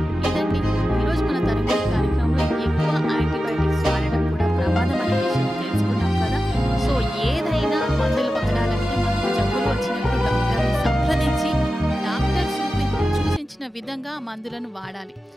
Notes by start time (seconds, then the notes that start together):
Already playing: D#4
0.09 F1 F3 C4 G#4
0.23 C4 D#4 G4 G#4 D#5
0.35 G#3 D#4 G4
0.51 F1
0.62 G#1 C4 D#4 G4 G#4 D#5
0.78 F3
0.89 A#1 G#3 D#4 G4
1.16 D#4 G4
1.32 F3
1.43 G#1 D#4 G4
1.69 C4 D#4 G4 G#4 D#5
1.85 G#1 F3
1.96 C2 G#3 D#4 G4
2.11 C#2
2.23 D#2 D#3 D#4 G4 A#4
2.38 A#3 D#4 G4 D#5
2.50 A#3 D#4 G4
2.66 D#2
2.77 D#3 A#3 D#4 G4 D#5
2.92 D#3
3.04 A#3 D#4 G4
3.20 D#2
3.31 D#4 G4
3.47 D#3
3.58 D#2 D#4 G4
3.85 C2 A#3 D#4 G4 D#5
4.00 D#3
4.12 D#2 A#3 D#4 G4
4.38 F2 F3 C4 D#4 F4 G#4 F5
4.59 C5
4.66 F2 G3 G#3 D#4
4.76 F5
4.93 D#5
5.08 G#2
5.12 C5
5.30 G#4
5.35 C3
5.73 G#2 G3 G#3 D#4
5.99 F2 G4 G5
6.28 G#1
6.53 A#1 C#3 G#3 A#3 C4 F4 F5
6.82 A#1
7.24 C2
7.34 D#4 D#5
7.51 A#1
7.63 G#4
7.81 A#4
7.89 C#2
7.99 C5
8.17 C#5
8.35 D#5
8.41 G1 F3 G3 A3 B3 D4 F4 B4 D#5 F5
8.52 D5
8.96 G1
9.23 F3 A3 B3 G4
9.38 G1
9.51 G#4
9.65 G#1 A#4
9.78 B4
10.03 B1 G4 A#4 G5
10.21 B4
10.31 A#1
10.57 B1 D#5
10.74 D5
10.84 C2 C3 D#3 G3 A#3 D#4 D#5 F5
11.11 C2 D#5
11.27 F5
11.53 C2
11.80 D#2
11.91 G4 G5
12.19 C2
12.73 G1
12.93 A#4
12.99 F1 D#3 F3 G#3 C4 D#4 G#4 G#5
13.26 F1